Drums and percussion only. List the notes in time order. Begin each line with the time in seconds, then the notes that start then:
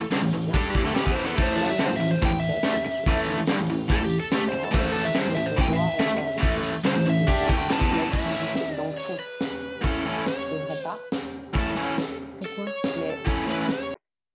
0.11 snare, open hi-hat, tambourine
0.31 tambourine
0.41 tambourine
0.53 kick, open hi-hat, tambourine
0.62 tambourine
0.71 kick, tambourine
0.92 snare, tambourine
0.97 open hi-hat
1.04 kick, tambourine
1.15 tambourine
1.26 tambourine
1.38 kick, crash, tambourine
1.58 tambourine
1.78 snare, open hi-hat, tambourine
1.89 tambourine
2.00 tambourine
2.22 kick, open hi-hat
2.42 tambourine
2.54 tambourine
2.63 snare, open hi-hat, tambourine
2.74 tambourine
2.94 tambourine
3.05 kick, open hi-hat, tambourine
3.25 tambourine
3.47 snare, open hi-hat, tambourine
3.67 tambourine
3.89 kick, open hi-hat
4.10 tambourine
4.32 snare, open hi-hat, tambourine
4.65 tambourine
4.73 kick, crash, tambourine
4.94 tambourine
5.15 snare, open hi-hat, tambourine
5.28 tambourine
5.35 tambourine
5.58 kick, open hi-hat
5.78 tambourine
5.89 tambourine
5.99 snare, open hi-hat, tambourine
6.09 tambourine
6.32 tambourine
6.42 kick, open hi-hat, tambourine
6.63 tambourine
6.84 snare, open hi-hat, tambourine
7.05 tambourine
7.16 tambourine
7.28 kick, open hi-hat, tambourine
7.38 tambourine
7.48 kick, tambourine
7.59 tambourine
7.69 snare, open hi-hat, tambourine
7.81 kick, tambourine
8.02 tambourine
8.13 kick, crash
8.55 snare, open hi-hat
9.00 open hi-hat
9.41 snare, open hi-hat
9.84 kick, open hi-hat
10.26 snare, open hi-hat
10.70 open hi-hat
11.12 snare, open hi-hat
11.55 kick, open hi-hat
11.98 snare, open hi-hat
12.41 open hi-hat
12.84 snare, open hi-hat
13.27 kick, open hi-hat
13.69 snare, open hi-hat